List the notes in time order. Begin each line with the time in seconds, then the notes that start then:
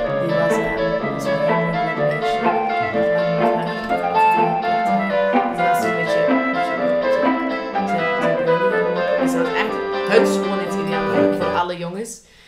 0.04 C#2 C#5
0.28 A3 E4 A4 D5
0.52 A3 E4 A4 E5
0.77 A3 E4 A4 C#5
0.90 D5
1.00 C#2 E5
1.25 A3 E4 A4 C#5
1.38 D5
1.49 A3 E4 A4 E5
1.73 A3 E4 A4 F5
1.86 E5
1.97 D2 D5
2.10 E5
2.21 A3 F4 A4 F5
2.45 A3 F4 A4 A5
2.49 G5
2.69 A3 F4 A4 F5
2.82 E5
2.93 A2 D5
3.18 A3 F4 A4
3.42 A3 F4 A4
3.66 A3 F4 A4
3.89 F2 F5
4.02 G5
4.14 A3 F4 A4 A5
4.38 A3 F4 A4 A5
4.43 G5
4.62 A3 F4 A4 F5
4.86 G2
4.98 E5
5.09 F4 B4 D5
5.34 B3 F4 G4 G5
5.57 F4 B4 F5
5.82 A2 E5
6.06 C4 E4 A4 D5
6.30 C4 E4 E5
6.54 C4 E4 A4 F5
6.67 E5
6.78 E2 D5
7.02 C4 E4 A4 C5
7.15 D5
7.26 C4 E4 E5
7.49 C4 E4 A4 E5
7.74 G2 G5
7.87 F5
7.98 B3 E4 B4 E5
8.22 B3 E4 D5
8.35 C5
8.46 B3 E4 B4
8.71 F2 A4
8.83 B4
8.95 C4 F4 A4 C5
9.07 D5
9.19 C4 F4 C5
9.33 B4
9.44 C4 F4 A4 A#4
9.68 G2 G4
9.93 C4 D4 G4
10.17 G3 C4 D4
10.42 C4 D4 G4
10.66 G2
10.91 B3 D4 G4
11.16 G3 B3 D4
11.40 B3 D4 G4